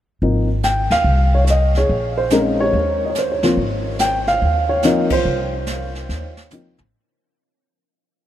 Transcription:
0.22 0.87 G#1 medium
0.22 0.47 F3 soft
0.22 0.47 A#3 soft
0.22 0.47 C4 soft
0.22 0.47 D#4 medium
0.22 brush sweep soft
0.63 0.92 G5 medium
0.63 snare medium
0.63 hi-hat pedal soft
0.90 1.04 D#2 medium
0.90 1.35 F5 loud
0.90 snare medium
0.90 ride medium
1.04 1.85 C2 medium
1.04 brush sweep soft
1.35 1.43 C#5 medium
1.45 1.48 C#5 medium
1.45 snare medium
1.45 hi-hat pedal soft
1.50 1.75 D#5 medium
1.75 2.57 G#4 medium
1.75 2.20 C#5 medium
1.75 snare soft
1.89 2.70 A#1 medium
1.89 brush sweep soft
2.18 2.31 C5 medium
2.30 2.74 G#3 medium
2.30 2.74 C4 soft
2.30 2.74 C#4 medium
2.30 2.74 D#4 medium
2.30 2.39 A#4 medium
2.30 snare medium
2.30 hi-hat pedal medium
2.60 3.40 G4 soft
2.60 3.02 C#5 medium
2.73 3.53 D#2 medium
2.73 brush sweep soft
3.05 3.11 D#5 medium
3.10 3.19 C#5 medium
3.15 3.31 C5 medium
3.15 snare medium
3.15 hi-hat pedal soft
3.32 3.44 C#5 medium
3.43 3.56 F3 medium
3.43 3.56 A#3 medium
3.43 3.57 C4 medium
3.43 3.56 F4 medium
3.43 snare medium
3.57 4.37 G#1 medium
3.57 brush sweep soft
3.99 4.28 G5 medium
3.99 snare medium
3.99 hi-hat pedal medium
4.27 4.67 F5 medium
4.27 snare soft
4.41 5.22 D#2 medium
4.41 brush sweep soft
4.69 5.13 C#5 medium
4.82 5.09 F3 medium
4.82 5.09 A#3 medium
4.82 5.09 C4 medium
4.82 5.09 D#4 medium
4.82 snare medium
4.82 hi-hat pedal medium
5.10 6.49 F4 soft
5.10 6.48 C5 medium
5.10 kick medium
5.10 ride medium
5.25 6.05 C2 medium
5.25 brush sweep soft
5.66 snare medium
5.66 hi-hat pedal medium
5.95 snare soft
6.09 6.75 D#2 medium
6.09 snare soft
6.37 snare medium
6.50 6.77 F3 soft
6.50 6.77 A#3 soft
6.50 6.77 C4 soft
6.50 6.77 D#4 medium
6.50 hi-hat pedal medium
6.50 mid tom medium
6.78 6.93 A1 medium
6.78 mid tom medium

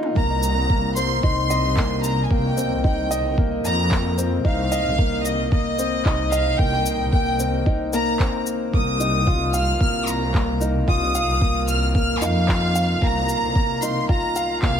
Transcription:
0.00 0.16 A#3 medium
0.00 0.18 D#4 loud
0.00 0.18 F4 loud
0.00 0.19 F5 medium
0.00 mid tom medium
0.16 1.16 C2 loud
0.16 0.42 A#3 medium
0.16 0.93 A#5 loud
0.16 kick loud
0.43 shaker medium
0.70 0.95 A#3 medium
0.70 kick loud
0.96 1.12 C4 medium
0.96 1.22 C6 loud
0.96 shaker medium
1.23 2.23 C2 medium
1.23 1.49 D#4 loud
1.23 2.00 C6 loud
1.23 kick loud
1.50 1.66 D#5 loud
1.50 shaker medium
1.77 2.03 A#3 medium
1.77 kick loud
1.77 clap medium
2.04 2.24 A#5 loud
2.04 shaker medium
2.24 2.31 G#5 medium
2.30 2.63 C2 loud
2.30 2.56 A#3 medium
2.30 2.83 G5 medium
2.30 kick loud
2.57 2.73 C4 medium
2.57 shaker medium
2.71 3.57 C2 medium
2.84 3.10 D#4 loud
2.84 3.34 G5 medium
2.84 kick loud
3.11 3.26 D#5 loud
3.11 shaker medium
3.38 3.63 A#3 medium
3.38 kick loud
3.65 4.38 F2 loud
3.65 4.15 A#5 loud
3.65 shaker medium
3.91 4.17 A#3 medium
3.91 kick loud
3.91 clap medium
4.18 4.33 C4 medium
4.18 shaker medium
4.45 4.78 C2 loud
4.45 4.70 D#4 loud
4.45 5.22 F5 loud
4.45 kick loud
4.72 4.87 D#5 loud
4.72 shaker medium
4.85 5.72 C2 medium
4.98 5.24 A#3 medium
4.98 kick loud
5.24 5.49 D#5 medium
5.24 shaker medium
5.51 5.77 A#3 medium
5.51 6.28 D#5 medium
5.51 kick loud
5.79 5.94 C4 medium
5.79 shaker medium
6.05 6.52 C2 medium
6.05 6.31 D#4 loud
6.05 kick loud
6.05 clap medium
6.31 6.48 D#5 loud
6.31 6.59 F5 loud
6.31 shaker medium
6.58 6.92 C2 loud
6.58 6.85 A#3 medium
6.58 7.11 G5 loud
6.58 kick loud
6.86 shaker medium
6.99 7.86 C2 medium
7.12 7.38 A#3 medium
7.12 7.62 G5 loud
7.12 kick loud
7.39 7.55 C4 medium
7.39 shaker medium
7.66 7.92 D#4 loud
7.66 kick loud
7.93 8.19 A#3 loud
7.93 8.43 A#5 loud
7.93 shaker medium
8.20 kick loud
8.20 clap medium
8.47 shaker medium
8.74 9.73 C2 loud
8.74 8.99 A#3 medium
8.74 9.50 D#6 loud
8.74 kick loud
9.00 9.15 D#4 medium
9.00 shaker medium
9.27 9.53 F4 loud
9.27 kick loud
9.54 9.69 F5 medium
9.54 9.80 F6 loud
9.54 shaker medium
9.80 10.80 C2 medium
9.80 10.06 A#3 medium
9.80 10.06 F6 loud
9.80 kick loud
10.07 10.61 A#5 medium
10.07 shaker medium
10.34 10.60 A#3 medium
10.34 kick loud
10.34 clap medium
10.61 10.76 D#4 medium
10.61 shaker medium
10.88 11.21 C2 loud
10.88 11.13 F4 loud
10.88 11.64 D#6 loud
10.88 kick loud
11.15 11.30 F5 loud
11.15 shaker medium
11.28 12.14 C2 medium
11.41 11.67 A#3 medium
11.41 kick loud
11.68 11.94 F6 loud
11.68 shaker medium
11.95 12.21 A#3 medium
11.95 12.20 F6 loud
11.95 kick loud
12.22 12.95 F2 loud
12.22 12.37 D#4 medium
12.22 13.02 F5 loud
12.22 shaker medium
12.48 12.74 F4 loud
12.48 kick loud
12.48 clap medium
12.75 12.91 F5 loud
12.75 shaker medium
13.02 13.35 C2 loud
13.02 13.28 A#3 medium
13.02 13.82 A#5 loud
13.02 kick loud
13.29 shaker medium
13.42 14.29 C2 medium
13.55 13.81 A#3 medium
13.55 kick loud
13.82 13.98 D#4 medium
13.82 14.09 C6 loud
13.82 shaker medium
14.09 14.35 F4 loud
14.09 14.59 A#5 loud
14.09 kick loud
14.36 14.51 F5 loud
14.36 shaker medium
14.62 14.79 C2 medium
14.62 14.79 A#3 medium
14.62 14.79 F5 loud
14.62 kick loud
14.62 clap medium

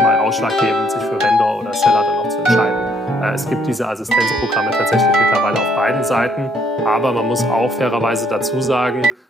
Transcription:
0.00 0.56 E3 medium
0.00 1.20 C#4 medium
0.00 0.37 E4 medium
0.00 0.38 G4 medium
0.00 0.61 G5 medium
0.38 0.50 E4 medium
0.50 0.99 G4 medium
0.58 1.18 E3 medium
0.58 1.20 E4 medium
0.58 1.23 E5 medium
1.00 1.20 G4 medium
1.20 1.80 E2 medium
1.20 1.81 G#5 medium
1.61 1.73 B3 medium
1.73 2.23 D4 soft
1.82 2.42 E3 medium
1.82 2.44 G#4 medium
1.82 2.45 G#5 medium
2.24 2.44 D4 medium
2.45 3.04 B2 medium
2.45 3.68 F#3 medium
2.45 3.68 B3 medium
2.45 3.42 F#5 medium
2.50 2.85 D#4 medium
2.50 3.69 A4 medium
2.87 3.67 D#4 medium
3.07 3.46 C#3 medium
3.46 3.69 D#3 medium
3.70 4.27 E2 medium
4.08 4.20 B3 medium
4.08 4.51 B5 medium
4.20 4.68 D4 soft
4.30 4.88 E3 medium
4.30 5.32 G#4 medium
4.52 4.72 G5 medium
4.69 5.53 D4 medium
4.69 4.92 E5 medium
4.92 5.49 B2 medium
4.92 7.39 G#3 medium
4.92 5.12 G5 medium
5.14 5.33 E5 medium
5.32 5.93 G#4 medium
5.32 5.54 D5 medium
5.53 6.11 E3 medium
5.53 6.19 D4 medium
5.53 6.74 E5 medium
5.93 6.58 G#4 medium
6.16 6.73 E2 medium
6.55 7.17 D4 medium
6.78 7.34 E3 medium
6.78 7.78 G#4 medium
7.17 8.00 D4 medium
7.38 7.95 B2 medium
7.38 9.10 G#3 medium
7.78 8.40 G#4 medium
8.00 8.57 E3 medium
8.00 8.66 D4 medium
8.40 9.05 G#4 medium
8.63 9.10 E2 medium
9.02 9.10 D4 medium
9.02 9.10 B5 medium

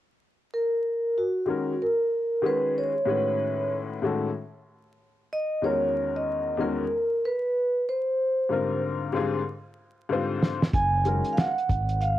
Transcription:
0.54 1.19 A#4 medium
1.18 1.83 F#4 medium
1.46 1.71 D#3 medium
1.46 1.72 G#3 medium
1.46 1.72 C#4 medium
1.46 1.73 F#4 soft
1.50 1.73 A#4 medium
1.82 2.47 A#4 medium
2.42 2.90 D#3 medium
2.42 2.91 G#3 medium
2.42 2.91 C#4 medium
2.42 2.92 F#4 medium
2.42 2.92 G#4 medium
2.46 2.78 B4 loud
2.78 3.68 C#5 loud
3.06 3.97 A2 medium
3.06 3.98 D#3 medium
3.06 3.98 G#3 medium
3.06 3.99 C#4 medium
3.06 3.99 F#4 medium
3.10 4.00 B4 medium
4.02 4.27 A2 medium
4.02 4.28 D#3 medium
4.02 4.28 G#3 medium
4.02 4.28 C#4 medium
4.02 4.29 F#4 medium
4.02 4.29 A4 medium
5.33 5.62 D#5 loud
5.62 6.53 E2 medium
5.62 6.53 D#3 medium
5.62 6.54 G#3 medium
5.62 6.54 C#4 medium
5.62 6.55 F#4 medium
5.62 6.55 A#4 medium
5.62 6.12 C#5 medium
6.16 6.61 D#5 medium
6.57 6.82 E2 medium
6.57 6.83 D#3 medium
6.57 6.83 G#3 medium
6.57 6.83 C#4 medium
6.57 6.84 F#4 medium
6.57 6.84 A#4 medium
6.57 7.25 A#4 medium
7.25 7.84 B4 medium
7.89 8.79 C5 medium
8.49 9.11 G#2 medium
8.49 9.12 D3 medium
8.49 9.12 G3 medium
8.49 9.13 C4 medium
8.49 9.14 F4 medium
8.49 9.42 A#4 medium
9.13 9.38 G#2 medium
9.13 9.38 D3 medium
9.13 9.38 G3 medium
9.13 9.39 C4 medium
9.13 9.39 F4 medium
9.13 9.40 G#4 medium
10.09 10.57 G#2 medium
10.09 10.57 D3 medium
10.09 10.58 G3 medium
10.09 10.58 C4 medium
10.09 10.58 F4 medium
10.09 10.59 C5 medium
10.43 snare medium
10.62 snare medium
10.73 11.21 F#1 loud
10.73 11.34 G#5 loud
10.73 kick loud
10.73 closed hi-hat medium
11.04 11.45 D#3 medium
11.04 11.45 G#3 medium
11.04 11.46 C#4 soft
11.04 11.46 F#4 soft
11.04 11.46 A#4 medium
11.04 closed hi-hat medium
11.25 closed hi-hat soft
11.33 11.38 F5 medium
11.37 12.03 F#5 medium
11.37 snare loud
11.37 closed hi-hat medium
11.58 closed hi-hat soft
11.69 12.19 G#1 medium
11.69 kick medium
11.69 closed hi-hat medium
11.89 closed hi-hat medium
12.01 12.19 F5 medium
12.01 closed hi-hat medium

